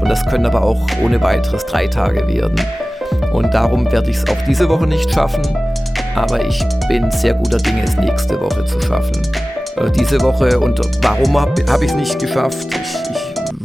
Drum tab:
HH |------------------------------------------------|------------------------------------------------|------------------------------------------------|x--------x--------x--x-----------x--------x--x--|
CP |------------------------x-----------------------|------------------------x-----------------------|------------------------x-----------------------|------------------------x-----------------------|

HH |x--------x--------x-x-x-x-----x--------x--------|x--------x--------x--x-----------x--------x--x--|x--------x--------x--x--x-----x--------x--o-----|x--------x--------x--x-----------x--------x--x--|
CP |------------------------x-----------------------|------------------------x-----------------------|------------------------x-----------------------|------------------------x-----------------------|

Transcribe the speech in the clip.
Und das können aber auch ohne weiteres drei Tage werden. Und darum werde ich es auch diese Woche nicht schaffen. Aber ich bin sehr guter Dinge, es nächste Woche zu schaffen. Äh, diese Woche und warum habe hab ich es nicht geschafft? Ich, ich